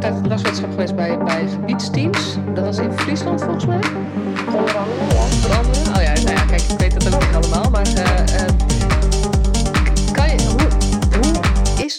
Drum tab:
CC |--------------------------------|--------------------------------|--------------------------------|x-------------------------------|
HH |--------------------------------|--------------------------------|--------------------------------|x-x-o-x-x-x-o-x-x-x-oxx-x-x-o-x-|
SH |--------------------------------|--------------------------------|--------------------------------|x---x-x-x-x-x-x-x---x-x-x---x-x-|
CP |--------x---------------x-------|--------x---------------x-------|--------x---------x-----x-------|--------x---------------x-------|
T2 |----o---------------------------|----o---------------------------|----o---------------------------|----o---------------------------|
BD |--------------------------------|--------------------------------|--------------------------------|o-------o-------o-------o-------|

CC |--------------------------------|--------------------------------|--------------------------------|
HH |x-x-o-x-x-x-o-x-x-x-oxx-x-x-o-x-|x-x-o-x-x-x-o-x-x-x-oxx-x-x-o-x-|x-x-o-x-x-x-o-x-x-x-oxx-x-x-o-x-|
SH |x---x-x-x-x-x-x-x---x-x-x---x-x-|x---x-x-x-x-x-x-x---x-x-x---x-x-|x---x-x-x-x-x-x-x---x-x-x-x-x-x-|
CP |--------x---------------x-------|--------x---------------x-------|--------x---------x-----x-------|
T2 |----o---------------------------|----o---------------------------|----o---------------------------|
BD |o-------o-------o-------o-------|o-------o-------o-------o-------|o-------o-------o-------o-------|